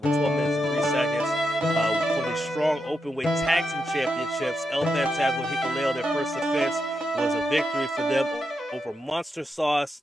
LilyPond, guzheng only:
\new Staff \with { instrumentName = "Guzheng" } { \time 2/4 \tempo 4 = 76 <d a d' e' a'>16 a16 d'16 e'16 a'4 | e2 | e2 | e2~ |
e4 r4 | r2 | }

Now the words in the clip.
went 12 minutes and three seconds. Uh, for the strong open weight tag team championships, El Phantasmo Hikuleo, their first defense was a victory for them over Monster Sauce.